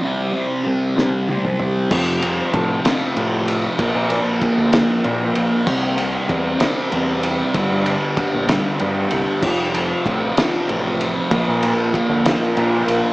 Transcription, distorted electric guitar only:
X:1
M:6/8
L:1/8
Q:3/8=64
K:F
V:1 name="Distorted electric guitar" clef=bass
[C,G,C] [G,C] [C,G,C] [C,G,C] [C,G,C]2 | [F,,C,F,] [C,F,] [F,,C,F,] [F,,C,F,] [F,,C,F,]2 | [B,,F,B,] [F,B,] [B,,F,B,] [B,,F,B,] [B,,F,B,]2 | [C,G,C] [G,C] [C,G,C] [C,G,C] [C,G,C]2 |
[G,,D,G,] [D,G,] [G,,D,G,] [G,,D,G,] [G,,D,G,]2 | [F,,C,F,] [C,F,] [F,,C,F,] [F,,C,F,] [F,,C,F,]2 | [B,,F,B,] [F,B,] [B,,F,B,] [B,,F,B,] [B,,F,B,]2 |]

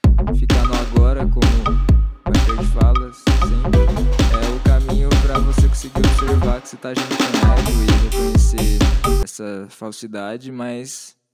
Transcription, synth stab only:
X:1
M:4/4
L:1/8
Q:"Swing 16ths" 1/4=130
K:Em
V:1 name="Synth stab"
z8 | z8 | [B,EGB] z6 z | z8 |
[B,EGB] z6 z |]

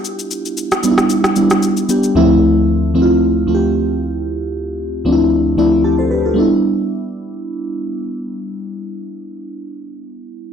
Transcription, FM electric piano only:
X:1
M:4/4
L:1/16
Q:"Swing 16ths" 1/4=114
K:Ephr
V:1 name="FM electric piano"
z16 | z16 | z8 z2 d2 [EGa] [Ac] [GB] [FA]- | [FA] z12 z3 |
z16 |]
V:2 name="FM electric piano"
z6 [G,B,D^DE]4 [G,B,=DE]4 [G,B,DG]2 | [D,,F,A,CE]4 z2 [D,,F,A,CEF]4 [D,,F,A,CFG]6 | z6 [D,,F,A,CDE]4 [D,,F,A,CE]4 z2 | [G,B,DE]16- |
[G,B,DE]16 |]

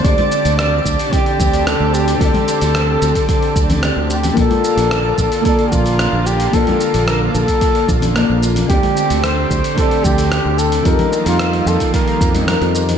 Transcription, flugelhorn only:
X:1
M:4/4
L:1/16
Q:1/4=111
K:Bb
V:1 name="Flugelhorn"
d4 d4 G4 A2 G2 | A8 A4 z2 G2 | A8 A2 F4 G2 | A4 B2 A6 z4 |
G4 c4 A2 G4 A2 | B3 F3 A2 B6 z2 |]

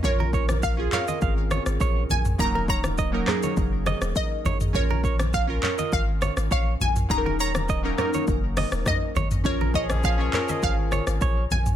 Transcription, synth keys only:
X:1
M:4/4
L:1/16
Q:1/4=102
K:Bbm
V:1 name="Synth keys"
[DFB]4 z [DFA] [CDFB]6- [CDFB] z3 | [F,G,B,DEB]4 z [G,B,DEB] [G,B,DEA]6- [G,B,DEA] z3 | [DFB]4 z [DFB] [DFB]6- [DFB] z3 | [G,B,DEAB]4 z [G,B,DEB] [G,B,DEB]6- [G,B,DEB] z3 |
[DFB]4 z [DFd] [DFB]6- [DFB] z3 |]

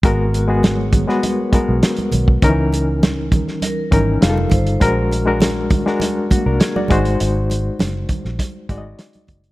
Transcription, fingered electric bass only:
X:1
M:4/4
L:1/16
Q:1/4=100
K:G#m
V:1 name="Fingered electric bass" clef=bass
G,,,6- G,,, z4 B,,, z2 B,,,2 | C,,6- C,, z3 G,,,2 =F,,,2 =G,,,2 | A,,,6- A,,, z4 ^B,,, z2 G,,,2 | G,,,4 F,,,2 z A,,, z2 G,,,2 z2 F,,,2 |]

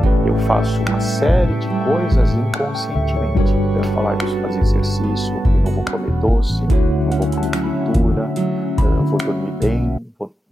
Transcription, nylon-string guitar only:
X:1
M:4/4
L:1/16
Q:1/4=72
K:D
V:1 name="Nylon-string guitar"
A,,2 C2 [G,CE]4 G,2 E2 C4 | G,2 C2 [B,CF]4 B,2 E F C4 | D,2 C2 [F,CE]4 F,2 E2 C4 |]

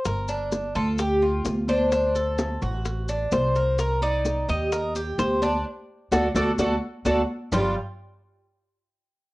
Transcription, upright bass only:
X:1
M:4/4
L:1/8
Q:1/4=128
K:Gm
V:1 name="Upright bass" clef=bass
G,,,3 D,,3 D,,2- | D,,3 A,,,3 C,,2- | C,,3 E,,3 D,,2 | z2 D,, D,, D,, z D,, z |
G,,, z6 z |]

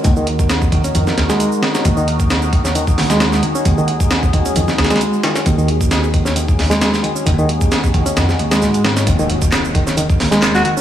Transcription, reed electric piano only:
X:1
M:4/4
L:1/16
Q:"Swing 16ths" 1/4=133
K:Ebm
V:1 name="Reed electric piano" clef=bass
E, E, z4 E, D E, z2 A,3 E, D | E, E, z4 E, D E, z2 A,3 E, D | E, E, z4 E, D E, z2 A,3 E, D | E, E, z4 E, D E, z2 A,3 E, D |
E, E, z4 E, D E, z2 A,3 E, D | E, E, z4 E, D E, z2 A,3 E, D |]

